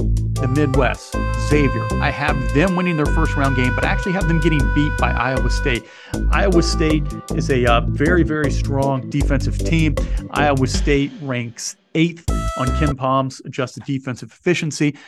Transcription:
Already playing: A1
0.17 A2 E3, closed hi-hat
0.35 A3 C4 E4 G4, closed hi-hat
0.56 A2 E3, closed hi-hat
0.74 G1 A4, kick, cross-stick, closed hi-hat
0.94 A2 E3, closed hi-hat
1.12 A1 A3 C4 E4 C5, closed hi-hat
1.34 closed hi-hat
1.51 A1, kick, closed hi-hat
1.90 C2, closed hi-hat
2.28 A1, kick, cross-stick, closed hi-hat
2.49 closed hi-hat
2.67 E4, closed hi-hat
3.05 G1 B4, kick, closed hi-hat
3.25 closed hi-hat
3.44 closed hi-hat
3.64 closed hi-hat
3.82 F1, kick, cross-stick, closed hi-hat
4.03 closed hi-hat
4.21 G1 B3 D4 B4, closed hi-hat
4.42 closed hi-hat
4.59 G1, kick, closed hi-hat
4.98 B1 G3 B3, closed hi-hat
5.36 G1, kick, cross-stick, closed hi-hat
5.57 closed hi-hat
5.75 G3 B3 D4, closed hi-hat
5.96 G2 D3
6.13 A1, kick, closed hi-hat
6.33 A2 E3, closed hi-hat
6.52 A3 C4 E4 G4, closed hi-hat
6.72 A2 E3, closed hi-hat
6.90 G1, kick, cross-stick, closed hi-hat
7.10 A2 E3, closed hi-hat
7.28 A1 A3 C4 E4, closed hi-hat
7.50 closed hi-hat
7.67 A1, kick, closed hi-hat
7.88 A2 E3
8.06 C2 A3 C4 E4, closed hi-hat
8.26 A2 E3
8.44 A1, kick, cross-stick, closed hi-hat
8.64 A2 E3, closed hi-hat
8.82 A3 C4 E4, closed hi-hat
9.03 A2 E3
9.21 G1, kick, closed hi-hat
9.40 G2 D3, closed hi-hat
9.59 G3 B3 D4, closed hi-hat
9.79 G2 D3, closed hi-hat
9.97 F1, kick, cross-stick, closed hi-hat
10.17 G2 D3, closed hi-hat
10.36 G1 G3 B3 D4, closed hi-hat
10.57 closed hi-hat
10.74 kick, snare
12.28 A1 E5, kick, closed hi-hat, crash
12.48 A2 E3, closed hi-hat
12.67 C2 A3 C4 E4, closed hi-hat
12.87 B1, closed hi-hat

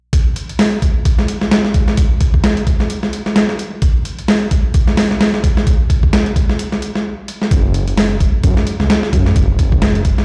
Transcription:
0.13 kick, closed hi-hat
0.36 closed hi-hat
0.49 closed hi-hat
0.59 snare, open hi-hat
0.82 kick, closed hi-hat
1.05 kick, closed hi-hat
1.19 snare
1.28 closed hi-hat
1.41 snare
1.51 snare, closed hi-hat
1.65 snare
1.74 kick, closed hi-hat
1.88 snare
1.97 kick, closed hi-hat
2.21 kick, closed hi-hat
2.34 kick
2.44 snare, closed hi-hat
2.57 closed hi-hat
2.67 kick, closed hi-hat
2.80 snare
2.90 closed hi-hat
3.03 snare
3.13 closed hi-hat
3.26 snare
3.36 snare, closed hi-hat
3.49 snare
3.59 closed hi-hat
3.82 kick, closed hi-hat
4.05 closed hi-hat
4.19 closed hi-hat
4.28 snare, open hi-hat
4.51 kick, closed hi-hat
4.74 kick, closed hi-hat
4.87 snare
4.97 snare, open hi-hat
5.11 snare
5.21 snare, open hi-hat
5.34 snare
5.44 kick, closed hi-hat
5.57 snare
5.67 kick, closed hi-hat
5.90 kick, closed hi-hat
6.03 kick
6.13 snare, closed hi-hat
6.26 closed hi-hat
6.36 kick, closed hi-hat
6.49 snare
6.59 closed hi-hat
6.72 snare
6.82 closed hi-hat
6.95 snare
7.28 closed hi-hat
7.42 snare
7.51 F#1, kick, closed hi-hat
7.74 closed hi-hat
7.88 closed hi-hat
7.97 snare, open hi-hat
8.20 kick, closed hi-hat
8.43 F#2, kick, closed hi-hat
8.57 snare
8.67 closed hi-hat
8.80 C#2, snare
8.90 snare, closed hi-hat
9.03 snare
9.13 F#2, kick, closed hi-hat
9.26 snare
9.36 F#1, kick, closed hi-hat
9.59 kick, closed hi-hat
9.72 kick
9.82 snare, closed hi-hat
9.95 closed hi-hat
10.05 kick, closed hi-hat
10.18 snare

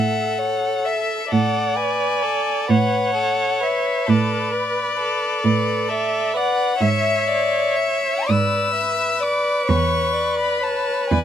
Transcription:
Already playing: A2 A4 E5 F#5
0.39 C#5
0.85 E5
1.31 A2 A4 D5 F#5
1.77 B4 G#5
2.23 A4
2.68 A2 B4 C#5 F#5
3.15 A4
3.61 B4 E5
4.06 A2 A4 B4 D5
4.52 B4
5.00 A4
5.44 A2 A4 B4
5.88 A4 E5
6.34 B4 D5 F#5
6.79 G#2 C#5 E5
7.28 D5
7.76 E5
8.27 G#2 B4 D5 E6
8.74 E5
9.20 D5 D6
9.66 E2 C#5 C#6
10.13 D5
10.39 B5
10.61 C#5 A5
11.10 E2 D5 G#5

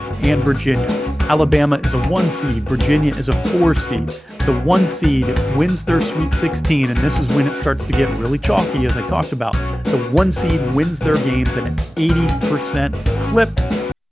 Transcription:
0.10 F#1, muted overdriven electric guitar stroke, snare
0.23 G#1 C#4 F#4 B4, kick, closed hi-hat, tambourine
0.42 muted overdriven electric guitar stroke, snare
0.55 muted overdriven electric guitar stroke, closed hi-hat, tambourine
0.74 B1 C#4 F#4 B4, closed hi-hat, tambourine
0.87 C#4 F#4 B4, snare, closed hi-hat, tambourine
1.06 C#2, muted overdriven electric guitar stroke, tambourine
1.20 C#4 F#4 B4, kick, snare, closed hi-hat
1.39 D#2, muted overdriven electric guitar stroke
1.52 kick, closed hi-hat, tambourine
1.71 muted overdriven electric guitar stroke
1.84 B1 C#4 F#4 B4, kick, closed hi-hat, tambourine
2.03 muted overdriven electric guitar stroke, kick, tambourine
2.16 C#4 F#4 B4, snare, closed hi-hat, tambourine
2.35 tambourine
2.48 C#2, muted overdriven electric guitar stroke, closed hi-hat
2.67 F#1, muted overdriven electric guitar stroke, snare
2.79 G#1 C#4 F#4 B4, kick, closed hi-hat, tambourine
2.99 muted overdriven electric guitar stroke, snare
3.11 muted overdriven electric guitar stroke, closed hi-hat, tambourine
3.31 B1 C#4 F#4 C#5, kick, closed hi-hat, tambourine
3.44 C#4 F#4 B4, snare, closed hi-hat, tambourine
3.63 C#2, muted overdriven electric guitar stroke, tambourine
3.76 C#4 F#4 B4, kick, closed hi-hat
3.95 D#2, muted overdriven electric guitar stroke
4.08 muted overdriven electric guitar stroke, closed hi-hat, tambourine
4.28 snare, tambourine
4.40 B1 C#4 F#4 C#5, kick, closed hi-hat, tambourine
4.59 muted overdriven electric guitar stroke
4.71 C#4 F#4 B4, snare, closed hi-hat, tambourine
4.90 tambourine
5.04 C#2, muted overdriven electric guitar stroke, kick, closed hi-hat
5.22 F#1 C#4 F#4 B4, snare
5.36 G#1 C#4 F#4 B4, kick, closed hi-hat, tambourine
5.55 muted overdriven electric guitar stroke, snare
5.68 muted overdriven electric guitar stroke, closed hi-hat, tambourine
5.87 B1 C#4 F#4 B4, closed hi-hat
6.00 C#4 F#4 B4, snare, closed hi-hat, tambourine
6.19 C#2, muted overdriven electric guitar stroke, tambourine
6.31 C#4 F#4 B4, kick, snare, closed hi-hat
6.52 D#2, muted overdriven electric guitar stroke
6.64 kick, closed hi-hat, tambourine
6.83 muted overdriven electric guitar stroke, snare, closed hi-hat, tambourine
6.96 B1 C#4 F#4 B4, kick, closed hi-hat, tambourine
7.15 muted overdriven electric guitar stroke, kick
7.28 C#4 F#4 B4, snare, closed hi-hat, tambourine
7.47 tambourine
7.61 C#2, muted overdriven electric guitar stroke, closed hi-hat
7.80 F#1, muted overdriven electric guitar stroke, snare
7.93 G#1 C#4 F#4 B4, kick, closed hi-hat, tambourine
8.12 muted overdriven electric guitar stroke, snare
8.25 muted overdriven electric guitar stroke, closed hi-hat, tambourine
8.44 B1 C#4 F#4 C#5, kick
8.57 C#4 F#4 B4, snare, closed hi-hat, tambourine
8.76 C#2, muted overdriven electric guitar stroke, tambourine
8.89 C#4 F#4 B4, kick, closed hi-hat
9.09 D#2, muted overdriven electric guitar stroke, tambourine
9.22 muted overdriven electric guitar stroke, closed hi-hat, tambourine
9.42 tambourine
9.53 B1 C#4 F#4 C#5, kick, closed hi-hat, tambourine
9.73 muted overdriven electric guitar stroke
9.85 C#4 F#4 B4, snare, closed hi-hat, tambourine
10.04 tambourine
10.17 C#2, muted overdriven electric guitar stroke, kick, closed hi-hat
10.36 F#1 C#4 F#4 B4, snare
10.50 G#1 C#4 F#4 B4, kick, closed hi-hat, tambourine
10.69 muted overdriven electric guitar stroke, snare
10.82 muted overdriven electric guitar stroke, closed hi-hat, tambourine
11.00 B1 C#4 F#4 B4, closed hi-hat, tambourine
11.14 C#4 F#4 B4, snare, closed hi-hat, tambourine
11.33 C#2, muted overdriven electric guitar stroke, tambourine
11.45 C#4 F#4 B4, kick, snare, closed hi-hat
11.65 D#2, muted overdriven electric guitar stroke, tambourine
11.78 kick, closed hi-hat, tambourine
11.96 muted overdriven electric guitar stroke, snare, closed hi-hat, tambourine
12.09 B1 C#4 F#4 B4, kick, closed hi-hat, tambourine
12.29 muted overdriven electric guitar stroke, kick, tambourine
12.41 C#4 F#4 B4, snare, closed hi-hat, tambourine
12.61 tambourine
12.73 C#2, muted overdriven electric guitar stroke, closed hi-hat
12.93 F#1, muted overdriven electric guitar stroke, snare
13.06 G#1 C#4 F#4 B4, kick, closed hi-hat, tambourine
13.26 muted overdriven electric guitar stroke, snare
13.38 muted overdriven electric guitar stroke, closed hi-hat, tambourine
13.57 B1 C#4 F#4 C#5, kick, closed hi-hat, tambourine
13.70 C#4 F#4 B4, snare, closed hi-hat, tambourine

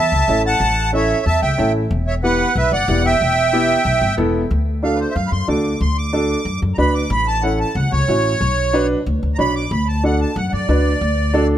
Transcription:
Already playing: E5 A5
0.12 C#2
0.28 A1 C#4 E4 A4
0.46 F#5 A5
0.60 A1
0.93 C#4 E4 A4 C#5 E5
1.26 E2 E5 A5
1.42 C#2 E5 G5
1.58 A1 C#4 E4 A4
1.91 E1
2.07 C#5 E5
2.23 B3 E4 G4 B4 F#5
2.55 B1 B4 E5
2.72 G1 D5 F#5
2.88 E1 B3 E4 G4
3.06 E5 G5
3.21 E1
3.53 B3 E4 G4
3.85 B1
4.01 G1
4.17 E1 B3 E4 A4
4.51 D2
4.83 D4 F#4 A4 F5
4.95 B4
5.00 C5
5.11 E5
5.15 F#2 F5
5.27 B5
5.32 F#2 C6
5.48 D2 D4 F#4 A4 D6
5.81 D2 C6
5.98 D6
6.13 D4 F#4 A4
6.45 F#2
6.62 F#2
6.74 D2 D4 F#4 A#5
6.78 B4 B5
6.94 D6
7.10 A1 B5
7.27 A5
7.43 C#4 E4 A4 F#5
7.60 A5
7.75 C#2 F#5
7.92 C#2 C#5
8.08 A1 C#4 E4 F#4
8.41 B1
8.73 D4 F#4 B4
9.06 D2
9.23 D2
9.35 D4 F#4 A#5
9.39 B1 C#5 B5
9.56 D6
9.71 D2 B5
9.88 A5
10.04 D4 F#4 A4 F#5
10.21 A5
10.36 F#2 F#5
10.53 F#2 D5
10.69 D2 D4 F#4 B4
11.01 D2
11.34 D4 F#4 A4

